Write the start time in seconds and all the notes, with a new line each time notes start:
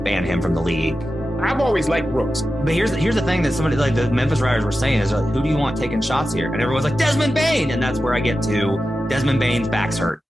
Already playing: A1 A2 A3 D4 G4 C5
7.85 E4
7.93 A4